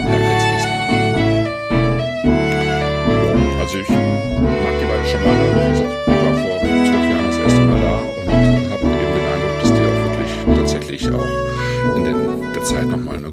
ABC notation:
X:1
M:4/4
L:1/16
Q:1/4=109
K:D
V:1 name="Violin"
a4 f4 e2 d4 e2 | f4 d4 =c4 ^c4 | B8- B2 d4 e2 | f2 e2 d4 c4 e2 c2 |
d12- d2 z2 | [K:Bm] z16 |]
V:2 name="Bandoneon"
z16 | z16 | z16 | z16 |
z16 | [K:Bm] A c3 B4 A F B4 z2 |]
V:3 name="String section"
[A,DF]6 [A,DF]2 [A,CE]2 z2 [A,CE]2 z2 | [F,DE]6 [F,DE]2 [^G,C^E]2 z2 [G,CE]2 z2 | [=CDF]6 [CDF]2 [A,B,G]2 z2 [A,B,G]2 z2 | [^G,B,E]6 [G,B,E]2 [A,CE]2 z2 [A,CE]2 z2 |
[F,DE]6 [F,DE]6 [F,DE]2 z2 | [K:Bm] z16 |]
V:4 name="Upright piano" clef=bass
[A,,,A,,D,F,A,F]6 [A,,,A,,D,F,A,F]2 [A,,,A,,C,E,A,E]2 z2 [E,,,E,,C,E,A,E]2 z2 | [D,,D,F,A,E]6 [A,,,A,,D,F,A,E]2 [C,,C,^E,^G,^E]2 z2 [^G,,,^G,,C,E,G,E]2 z/2 B,,,/2 =C,,/2 ^C,,/2 | [D,,D,A,=CF]6 [A,,,A,,D,A,CF]2 [D,,D,A,B,G]2 z2 [D,,D,A,B,G]2 z2 | [E,,E,^G,B,^G]6 [B,,,B,,E,G,B,G]2 [A,,,A,,E,A,CA]2 z2 [E,,,E,,E,A,CA]2 z2 |
[D,,D,E,A,DF]6 [A,,,A,,E,A,DF]6 [D,,D,E,A,DF]2 z2 | [K:Bm] [B,,,B,,D,A,B,F]6 [F,,,F,,D,A,B,F]6 [B,,,B,,D,A,B,F]2 z/2 E,,/2 ^E,,/2 z/2 |]
V:5 name="Upright bass" clef=bass
A,,,4- A,,,3/2 z/2 A,,,3/2 z/2 A,,,3/2 z2 z/2 E,,,3/2 z2 z/2 | D,,4- D,,3/2 z/2 A,,,3/2 z/2 C,,3/2 z2 z/2 ^G,,,3/2 z B,,,/2 =C,,/2 ^C,,/2 | D,,4- D,,3/2 z/2 A,,,3/2 z/2 D,,3/2 z2 z/2 D,,3/2 z2 z/2 | E,,4- E,,3/2 z/2 B,,,3/2 z/2 A,,,3/2 z2 z/2 E,,,3/2 z2 z/2 |
D,,4- D,,3/2 z/2 A,,,4- A,,,3/2 z/2 D,,3/2 z2 z/2 | [K:Bm] B,,,4- B,,,3/2 z/2 F,,,4- F,,,3/2 z/2 B,,,3/2 z E,,,/2 ^E,,,/2 z/2 |]